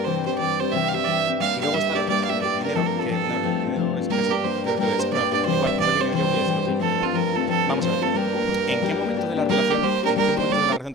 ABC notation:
X:1
M:4/4
L:1/16
Q:"Swing" 1/4=178
K:Gdor
V:1 name="Fiddle"
c2 c2 d2 c2 e3/2 f/2 e3/2 d/2 e2 z2 | f2 f2 e2 d2 d3/2 f/2 e2 d2 B2 | (3A2 B2 A2 A6 z6 | B2 G2 c2 B2 B2 c2 d2 d2 |
c2 e2 d2 c2 c6 z2 | A2 F2 B2 A2 A2 B2 c2 A2 | B12 z4 | B2 G2 c2 B2 B2 c2 d2 B2 |]
V:2 name="Steel-string acoustic guitar"
[C,E,G,CG]2 [G,CG]2 [E,G,CG]2 [G,CG]2 [C,E,G,CG]2 [G,CG]2 [E,G,CG]2 [G,CG]2 | [G,B,DG]2 [B,DG]2 [G,B,DG]2 [B,DG]2 [G,B,DG]2 [B,DG]2 [G,B,DG]2 [B,DG]2 | [F,A,CF]2 [A,CF]2 [F,A,CF]2 [A,CF]2 [F,A,CF]2 [A,CF]2 [F,A,CF]2 [A,CF]2 | [G,B,DG]2 [B,DG]2 [G,B,DG]2 [B,DG]2 [G,B,DG]2 [B,DG]2 [G,B,DG]2 [B,DG]2 |
[C,E,G,CG]2 [G,CG]2 [E,G,CG]2 [G,CG]2 [C,E,G,CG]2 [G,CG]2 [E,G,CG]2 [G,CG]2 | [F,A,CF]2 [A,CF]2 [F,A,CF]2 [A,CF]2 [F,A,CF]2 [A,CF]2 [F,A,CF]2 [A,CF]2 | [G,B,DG]2 [B,DG]2 [G,B,DG]2 [B,DG]2 [G,B,DG]2 [B,DG]2 [G,B,DG]2 [B,DG]2 | [G,B,DG]2 [B,DG]2 [G,B,DG]2 [B,DG]2 [G,B,DG]2 [B,DG]2 [G,B,DG]2 [B,DG]2 |]
V:3 name="Harmonium" clef=bass
G,,16- | G,,16- | G,,16 | G,,16- |
G,,16- | G,,16- | G,,16 | z16 |]